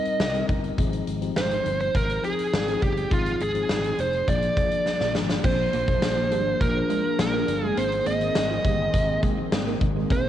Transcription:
Already playing: tine electric piano G3 C4 D#4 A#4, lead electric guitar D#5
0.05 closed hi-hat
0.20 fretless electric bass C2, snare
0.34 tine electric piano G3 C4 D#4 A#4, closed hi-hat
0.49 fretless electric bass G1, kick, closed hi-hat
0.64 closed hi-hat
0.77 fretless electric bass G#1, tine electric piano F3 C4 D#4 G#4, kick, closed hi-hat
0.93 closed hi-hat
1.07 fretless electric bass G#1, closed hi-hat
1.21 tine electric piano F3 C4 D#4 G4, closed hi-hat
1.36 fretless electric bass G#1, lead electric guitar C5, snare
1.51 closed hi-hat
1.66 fretless electric bass G1, closed hi-hat
1.80 lead electric guitar C5, closed hi-hat
1.95 fretless electric bass G#1, lead electric guitar A#4, kick, closed hi-hat
2.10 closed hi-hat
2.23 tine electric piano F3 C4 D#4 G#4, lead electric guitar G#4, closed hi-hat
2.39 closed hi-hat
2.53 fretless electric bass G#1, snare
2.67 tine electric piano F3 C4 D#4 G#4, closed hi-hat
2.82 fretless electric bass G1, lead electric guitar G4, kick, closed hi-hat
2.97 closed hi-hat
3.10 fretless electric bass G#1, tine electric piano F3 C4 D#4 G#4, lead electric guitar F4, kick, closed hi-hat
3.26 closed hi-hat
3.40 fretless electric bass G#1, lead electric guitar G#4, closed hi-hat
3.54 tine electric piano F3 C4 D#4 G#4, closed hi-hat
3.69 fretless electric bass G#1, snare
3.84 closed hi-hat
3.98 fretless electric bass F1, lead electric guitar C5, closed hi-hat
4.13 closed hi-hat
4.27 fretless electric bass A#1, tine electric piano F3 A#3 D4 G#4, lead electric guitar D5, kick, closed hi-hat
4.42 closed hi-hat
4.56 tine electric piano F3 A#3 D4 G#4, kick, closed hi-hat
4.71 closed hi-hat
4.86 snare
5.00 fretless electric bass A#1, tine electric piano F3 A#3 D4 G#4, snare
5.15 fretless electric bass G#1, snare
5.30 snare
5.44 fretless electric bass A#1, tine electric piano F3 A#3 D4 G#4, analog synth pad F3 A#3 D4 G#4, clean electric guitar C4, lead electric guitar C5, kick, crash
5.73 fretless electric bass A#1, clean electric guitar A#3, closed hi-hat
5.87 tine electric piano F3 A#3 D4 G#4, muted clean electric guitar stroke, kick, closed hi-hat
6.02 fretless electric bass A#1, muted clean electric guitar stroke, snare, closed hi-hat
6.17 clean electric guitar F3
6.31 fretless electric bass G#1, tine electric piano F3 A#3 D4 G#4, clean electric guitar G3, closed hi-hat
6.61 fretless electric bass A#1, lead electric guitar A#4, muted clean electric guitar stroke, kick, closed hi-hat
6.89 tine electric piano F3 A#3 D4 G#4, clean electric guitar G#3, closed hi-hat
7.04 clean electric guitar F3
7.18 fretless electric bass A#1, tine electric piano F3 A#3 D4 G#4, lead electric guitar A#4, snare, closed hi-hat
7.33 clean electric guitar A#3
7.48 fretless electric bass G1, muted clean electric guitar stroke, closed hi-hat
7.63 clean electric guitar G#3, lead electric guitar G#4
7.77 fretless electric bass G#1, tine electric piano D#3 A#3 C4 G#4, analog synth pad D#3 C4, clean electric guitar C4, lead electric guitar C5, closed hi-hat
7.92 closed hi-hat
8.06 fretless electric bass G#1, clean electric guitar A#3, lead electric guitar D#5, closed hi-hat
8.20 tine electric piano D#3 A#3 C4 G#4, muted clean electric guitar stroke, closed hi-hat
8.35 fretless electric bass G#1, muted clean electric guitar stroke, snare, closed hi-hat
8.50 clean electric guitar F3
8.64 fretless electric bass G1, tine electric piano D#3 A#3 C4 G#4, clean electric guitar G3, kick, closed hi-hat
8.94 fretless electric bass G#1, muted clean electric guitar stroke, kick, closed hi-hat
9.22 tine electric piano D#3 A#3 C4 G#4, clean electric guitar G#3, kick, closed hi-hat
9.38 clean electric guitar F3
9.51 fretless electric bass G#1, tine electric piano D#3 A#3 C4 G#4, snare, closed hi-hat
9.67 clean electric guitar A#3
9.81 fretless electric bass G#1, muted clean electric guitar stroke, kick, closed hi-hat
9.96 clean electric guitar G#3
10.10 fretless electric bass A#1, tine electric piano F3 A#3 D4 G#4, analog synth pad F3 D4, clean electric guitar C4, lead electric guitar C5, kick, closed hi-hat

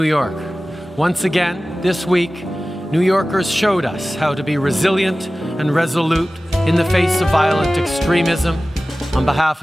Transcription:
0.19 grand piano E2 E3 G3
0.23 grand piano D4 F#4
1.18 grand piano D3 A3 E4 G4
1.65 grand piano D2 D3
1.70 grand piano F3 C4
1.76 grand piano E4
2.42 grand piano G2 D3 G#3 B3
2.46 grand piano F4
2.82 grand piano G#4
3.01 grand piano G4
3.19 grand piano C2 G2 D3 A3 B3 E4
3.91 grand piano G2 C3 G3 A3 D4
4.62 grand piano F#2 F#3
4.67 grand piano A3 C4
4.73 grand piano E4
5.41 grand piano B2 F#3 A3 C4 D#4
6.15 upright bass E2, kick, ride
6.52 upright bass G2, tenor saxophone E3, alto saxophone E4, kick, hi-hat pedal, ride
6.76 ride
6.88 upright bass F#2, tenor saxophone F#3, alto saxophone F#4, kick, ride
7.13 grand piano E3 G3 D4 F#4, ride
7.24 upright bass G2, tenor saxophone G3, alto saxophone G4, kick, hi-hat pedal
7.51 grand piano F3 A3 C#4 F4, ride
7.62 upright bass F2, tenor saxophone F3, alto saxophone F4, kick, ride
7.86 tenor saxophone C#3, alto saxophone C#4, muted upright bass stroke
8.01 upright bass D#2, grand piano F3 A3 C#4 G4, kick, hi-hat pedal, ride
8.25 muted upright bass stroke, ride
8.39 upright bass C#2, kick
8.76 upright bass C2, kick, hi-hat pedal, ride
8.89 snare
9.00 snare, ride
9.12 upright bass D2, grand piano F#3 B3 D4 A4, kick, ride

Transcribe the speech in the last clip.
York. Once again, this week, New Yorkers showed us how to be resilient and resolute in the face of violent extremism. On behalf